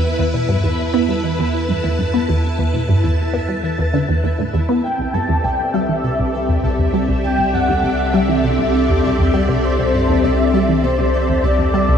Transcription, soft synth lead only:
X:1
M:4/4
L:1/8
Q:1/4=100
K:C
V:1 name="Soft synth lead"
z8 | z8 | g a g e3 z2 | g ^f2 e4 z |
c2 e2 c2 d2 |]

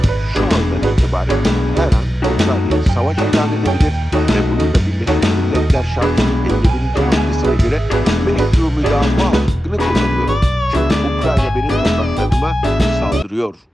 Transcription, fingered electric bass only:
X:1
M:4/4
L:1/8
Q:"Swing" 1/4=127
K:Emix
V:1 name="Fingered electric bass" clef=bass
G,,, G,,, E,,, G,,, B,,, G,,, B,,, C,, | B,,,2 F,, ^D,, F,, G,, A,, F,, | ^D,, D,, B,,, D,, F,, D,, F,, D,, | E,,,2 B,,, G,,, B,,, C,, D,, B,,, |
G,,, G,,, E,,, G,,, B,,, G,,, B,,, C,, | E,,,2 B,,, G,,, B,,, C,, D,, B,,, | G,,, G,,, E,,, G,,, B,,, G,,, B,,, C,, |]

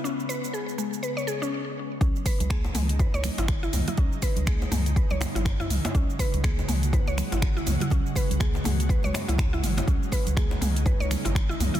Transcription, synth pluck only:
X:1
M:4/4
L:1/16
Q:"Swing 16ths" 1/4=122
K:C#m
V:1 name="Synth pluck"
C z B z G z G, z B c G C z4 | C z B z G z G, z B c z E z E z E | C z B z G z G, z B c z E z E z E | C z B z G z G, z B c z E z E z E |
C z B z G z G, z B c z E z E z E | C z B z G z G, z B c z E z E z E |]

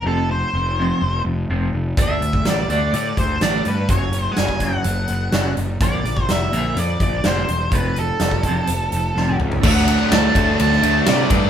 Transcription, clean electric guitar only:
X:1
M:4/4
L:1/8
Q:1/4=125
K:Dmix
V:1 name="Clean electric guitar" clef=bass
[=F,,C,=F,] [F,,C,] [F,,C,] [F,,C,F,] z [F,,C,] [F,,C,F,] C, | [D,A,D] [D,A,] [D,A,] [D,A,D] [D,A,] [D,A,] [D,A,D] [D,A,] | [F,,^C,F,] [F,,C,] [F,,C,] [F,,C,F,] [F,,C,] [F,,C,] [F,,C,F,] [F,,C,] | [_B,,D,_B,] [B,,D,] [B,,D,] [B,,D,B,] [B,,D,] [B,,D,] [B,,D,B,] [B,,D,] |
[=F,,C,=F,] [F,,C,] [F,,C,] [F,,C,F,] [F,,C,] [F,,C,] [F,,C,F,] [F,,C,] | z8 |]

